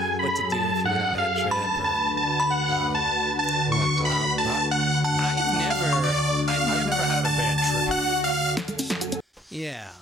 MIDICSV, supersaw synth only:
0, 0, Header, 1, 2, 480
1, 0, Start_track
1, 0, Tempo, 441176
1, 1646, Time_signature, 4, 2, 24, 8
1, 10014, End_track
2, 0, Start_track
2, 0, Title_t, "Supersaw synth"
2, 0, Program_c, 0, 81
2, 0, Note_on_c, 0, 80, 89
2, 140, Note_off_c, 0, 80, 0
2, 207, Note_on_c, 0, 83, 88
2, 499, Note_off_c, 0, 83, 0
2, 567, Note_on_c, 0, 81, 91
2, 859, Note_off_c, 0, 81, 0
2, 929, Note_on_c, 0, 78, 90
2, 1220, Note_off_c, 0, 78, 0
2, 1285, Note_on_c, 0, 77, 90
2, 1578, Note_off_c, 0, 77, 0
2, 1645, Note_on_c, 0, 81, 94
2, 1938, Note_off_c, 0, 81, 0
2, 2006, Note_on_c, 0, 81, 94
2, 2298, Note_off_c, 0, 81, 0
2, 2364, Note_on_c, 0, 81, 92
2, 2658, Note_off_c, 0, 81, 0
2, 2724, Note_on_c, 0, 78, 93
2, 3115, Note_off_c, 0, 78, 0
2, 3205, Note_on_c, 0, 81, 91
2, 3596, Note_off_c, 0, 81, 0
2, 3688, Note_on_c, 0, 81, 93
2, 3979, Note_off_c, 0, 81, 0
2, 4046, Note_on_c, 0, 85, 88
2, 4339, Note_off_c, 0, 85, 0
2, 4406, Note_on_c, 0, 83, 93
2, 4699, Note_off_c, 0, 83, 0
2, 4767, Note_on_c, 0, 81, 90
2, 5059, Note_off_c, 0, 81, 0
2, 5128, Note_on_c, 0, 78, 87
2, 5420, Note_off_c, 0, 78, 0
2, 5487, Note_on_c, 0, 78, 95
2, 5779, Note_off_c, 0, 78, 0
2, 5845, Note_on_c, 0, 78, 89
2, 6138, Note_off_c, 0, 78, 0
2, 6205, Note_on_c, 0, 77, 89
2, 6498, Note_off_c, 0, 77, 0
2, 6567, Note_on_c, 0, 74, 94
2, 6956, Note_off_c, 0, 74, 0
2, 7046, Note_on_c, 0, 77, 92
2, 7436, Note_off_c, 0, 77, 0
2, 7525, Note_on_c, 0, 78, 93
2, 7818, Note_off_c, 0, 78, 0
2, 7886, Note_on_c, 0, 81, 90
2, 8178, Note_off_c, 0, 81, 0
2, 8246, Note_on_c, 0, 81, 93
2, 8539, Note_off_c, 0, 81, 0
2, 8606, Note_on_c, 0, 78, 90
2, 8898, Note_off_c, 0, 78, 0
2, 8965, Note_on_c, 0, 77, 89
2, 9258, Note_off_c, 0, 77, 0
2, 9326, Note_on_c, 0, 78, 97
2, 9327, Note_on_c, 0, 69, 74
2, 9619, Note_off_c, 0, 69, 0
2, 9619, Note_off_c, 0, 78, 0
2, 9685, Note_on_c, 0, 69, 76
2, 9686, Note_on_c, 0, 78, 92
2, 9978, Note_off_c, 0, 69, 0
2, 9979, Note_off_c, 0, 78, 0
2, 10014, End_track
0, 0, End_of_file